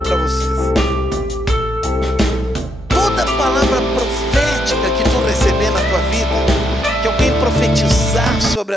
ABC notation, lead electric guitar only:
X:1
M:4/4
L:1/8
Q:1/4=84
K:Ador
V:1 name="Lead electric guitar"
A2 G2 A3 z | A G3 B c2 c | e2 z e4 z |]